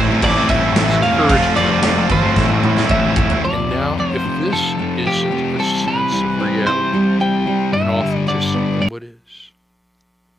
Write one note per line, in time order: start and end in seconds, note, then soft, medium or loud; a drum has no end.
0.00 0.17 A1 medium
0.00 0.23 A2 loud
0.00 0.36 E3 medium
0.00 0.11 A3 medium
0.00 0.11 C4 loud
0.08 0.37 A3 medium
0.08 0.36 C4 medium
0.08 0.33 E4 medium
0.22 0.44 A1 loud
0.22 0.50 D5 loud
0.22 kick medium
0.22 crash medium
0.34 0.75 A3 medium
0.34 0.76 C4 medium
0.34 0.76 E4 medium
0.49 0.71 A1 medium
0.49 0.75 E3 medium
0.49 0.65 A3 medium
0.49 0.64 C4 medium
0.49 0.62 E4 medium
0.49 1.02 E5 loud
0.49 kick medium
0.49 crash medium
0.63 0.77 A3 medium
0.63 0.77 C4 medium
0.63 0.76 E4 medium
0.73 0.98 A1 medium
0.73 1.15 A2 loud
0.73 1.01 E3 loud
0.73 0.91 A3 loud
0.73 0.90 C4 loud
0.73 snare loud
0.73 crash medium
0.78 0.87 E4 loud
0.88 1.02 A3 medium
0.88 1.04 C4 medium
0.88 1.04 E4 medium
1.02 1.25 E1 loud
1.02 1.27 E3 medium
1.02 1.17 A3 medium
1.02 1.16 C4 medium
1.02 1.13 E4 loud
1.02 1.56 F5 loud
1.02 crash medium
1.14 1.29 A3 medium
1.14 1.30 C4 medium
1.14 1.27 E4 medium
1.28 1.51 F1 loud
1.28 1.55 F3 loud
1.28 1.56 A3 medium
1.28 1.57 C4 loud
1.28 1.58 F4 loud
1.28 kick loud
1.28 crash medium
1.56 1.78 F1 loud
1.56 1.79 F3 medium
1.56 1.81 A3 medium
1.56 1.83 C4 medium
1.56 1.83 F4 medium
1.56 2.06 D5 loud
1.56 crash medium
1.71 1.83 A3 medium
1.71 1.83 C4 medium
1.71 1.84 F4 medium
1.80 2.05 F1 loud
1.80 2.07 F3 medium
1.80 1.97 A3 loud
1.80 1.95 C4 loud
1.80 1.94 F4 loud
1.80 snare loud
1.80 crash medium
1.95 2.07 A3 medium
1.95 2.08 C4 medium
1.95 2.08 F4 medium
2.08 2.31 G1 medium
2.08 2.35 F3 medium
2.08 2.24 A3 medium
2.08 2.23 C4 medium
2.08 2.22 F4 medium
2.08 3.14 C5 medium
2.08 muted distorted electric guitar stroke soft
2.08 kick medium
2.08 crash medium
2.21 2.36 A3 medium
2.21 2.35 C4 medium
2.21 2.34 F4 medium
2.35 2.58 A1 loud
2.35 2.76 A2 medium
2.35 2.76 E3 loud
2.35 2.51 A3 loud
2.35 2.49 C4 loud
2.35 2.47 E4 loud
2.35 kick medium
2.35 snare medium
2.48 2.88 A3 medium
2.48 2.89 C4 medium
2.48 2.90 E4 medium
2.63 2.85 A2 medium
2.63 2.89 E3 medium
2.63 2.77 A3 medium
2.63 2.77 C4 medium
2.63 2.75 E4 medium
2.63 mid tom medium
2.76 2.90 A3 medium
2.76 2.90 C4 medium
2.76 2.91 E4 medium
2.76 snare medium
2.88 3.11 A1 medium
2.88 3.29 A2 loud
2.88 3.14 E3 loud
2.88 3.03 A3 loud
2.88 3.02 C4 loud
2.88 3.00 E4 loud
2.88 3.40 E5 loud
2.88 kick medium
3.02 3.14 A3 medium
3.02 3.16 C4 medium
3.02 3.17 E4 medium
3.15 3.38 E1 medium
3.15 3.41 E3 medium
3.15 3.31 A3 medium
3.15 3.30 C4 medium
3.15 3.28 E4 loud
3.15 kick loud
3.29 3.43 A3 medium
3.29 3.42 C4 medium
3.29 3.41 E4 medium
3.29 floor tom medium
3.44 3.70 F2 medium
3.44 3.71 C3 loud
3.44 3.97 F3 medium
3.44 3.71 F3 loud
3.44 3.94 D5 medium
3.71 3.97 F2 medium
3.71 3.98 C3 medium
3.71 3.98 F3 medium
3.98 4.23 F2 medium
3.98 4.24 C3 medium
3.98 5.32 F3 medium
3.98 4.25 F3 medium
3.98 4.54 C5 loud
4.24 4.50 F2 medium
4.24 4.50 C3 medium
4.24 4.51 F3 medium
4.24 5.04 C4 medium
4.51 4.75 F2 medium
4.51 4.76 C3 medium
4.51 4.77 F3 medium
4.51 5.59 F4 medium
4.51 5.06 A4 medium
4.76 5.03 F2 medium
4.76 5.03 C3 medium
4.76 5.04 F3 medium
4.76 5.31 A3 medium
5.04 5.28 F2 loud
5.04 5.29 C3 loud
5.04 5.30 F3 loud
5.04 5.59 C4 medium
5.04 5.59 G4 medium
5.29 5.56 F2 medium
5.29 5.56 C3 medium
5.29 5.56 F3 medium
5.29 5.59 A3 medium
5.57 5.83 C3 medium
5.57 6.12 E3 medium
5.57 5.85 G3 medium
5.57 5.84 C4 medium
5.57 5.87 A4 medium
5.84 6.11 C3 medium
5.84 6.12 G3 medium
5.84 6.12 C4 medium
5.84 6.66 B4 medium
6.12 6.38 C3 medium
6.12 7.47 E3 medium
6.12 6.39 G3 medium
6.12 6.40 C4 medium
6.39 6.64 C3 medium
6.39 6.65 G3 medium
6.39 7.19 C4 medium
6.39 6.66 C4 medium
6.65 6.91 C3 medium
6.65 6.92 G3 medium
6.65 6.92 C4 medium
6.65 7.74 E4 medium
6.65 7.16 C5 loud
6.92 7.18 C3 medium
6.92 7.19 G3 medium
6.92 7.46 G3 medium
6.92 7.19 C4 medium
7.19 7.44 C3 loud
7.19 7.45 G3 loud
7.19 7.46 C4 loud
7.19 7.74 C4 medium
7.19 7.73 G5 loud
7.46 7.71 C3 medium
7.46 7.72 G3 medium
7.46 7.74 G3 medium
7.46 7.72 C4 medium
7.72 7.99 G2 medium
7.72 8.89 G2 medium
7.72 8.00 D3 medium
7.72 8.00 G3 medium
7.72 8.17 E5 loud
8.00 8.26 G2 medium
8.00 8.27 D3 medium
8.00 8.28 G3 medium
8.17 8.28 D5 loud
8.27 8.53 G2 medium
8.27 8.89 D3 medium
8.27 8.54 D3 medium
8.27 8.54 G3 loud
8.27 8.83 D5 medium
8.54 8.80 G2 medium
8.54 8.80 D3 medium
8.54 8.81 G3 medium
8.54 8.89 B3 medium
8.81 8.89 G2 medium
8.81 8.89 D3 medium
8.81 8.89 G3 medium
8.81 8.89 D4 medium
8.81 8.89 B4 medium